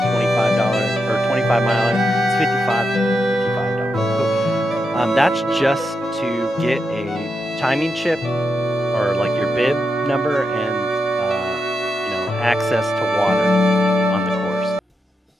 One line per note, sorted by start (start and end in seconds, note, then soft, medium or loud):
0.00 3.92 B2 medium
0.00 1.42 B2 medium
0.00 8.18 E3 medium
0.00 3.91 G3 medium
0.00 2.18 B3 medium
0.00 3.91 B3 medium
0.00 0.89 D4 medium
0.00 0.56 F#4 medium
0.00 3.95 G4 loud
0.00 0.74 D5 loud
0.50 1.91 G3 medium
0.73 0.98 E5 medium
0.96 2.43 G4 medium
0.96 1.70 D5 medium
1.43 3.45 B2 medium
1.69 1.92 E5 medium
1.92 2.93 G3 medium
1.92 2.71 F#5 medium
2.43 4.79 G4 medium
2.70 2.96 E5 medium
2.95 4.00 G3 medium
2.95 3.71 B4 medium
3.46 4.00 B2 soft
3.94 7.84 A2 medium
3.94 8.19 A2 medium
3.94 8.19 C#4 medium
3.94 7.69 E4 medium
3.94 4.72 C#5 medium
4.44 6.56 E3 soft
4.71 4.78 D5 medium
4.77 4.86 C#5 medium
4.84 4.95 D5 medium
4.95 7.14 A3 medium
4.95 5.44 C#5 medium
5.47 7.70 E4 soft
5.47 5.63 C#5 medium
5.61 5.80 C#5 medium
5.61 5.67 D5 soft
5.79 5.85 B4 soft
5.83 6.02 C#5 medium
6.01 8.91 C#4 medium
6.01 7.03 C#5 medium
6.57 8.27 E3 soft
7.07 7.17 F#5 soft
7.15 9.24 A3 soft
7.15 8.26 E5 medium
7.70 10.31 E4 soft
8.21 12.11 B2 medium
8.21 12.24 B2 medium
8.21 10.26 A3 soft
8.21 14.79 D4 medium
8.21 12.29 F#4 medium
8.21 10.28 D5 medium
9.24 12.57 A3 soft
9.24 12.35 B3 soft
9.24 12.24 D4 soft
10.29 12.26 B3 medium
10.29 10.37 D5 medium
10.36 10.45 C#5 medium
10.43 11.32 D5 medium
11.31 12.21 E5 medium
12.21 12.31 E5 medium
12.27 14.79 A2 medium
12.27 14.79 F#3 medium
12.27 14.79 A3 medium
12.27 14.79 A4 loud
12.27 14.27 D5 medium
13.26 14.79 F#3 soft
13.26 14.79 A3 soft
13.26 14.79 D4 soft
14.29 14.35 D5 medium
14.34 14.45 C#5 medium
14.44 14.79 D5 medium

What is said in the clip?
25 dollar or 25 miler, it's 55 55 dollars. So, um, that's just to get a timing chip or like your bib number and uh, you know access to water on the course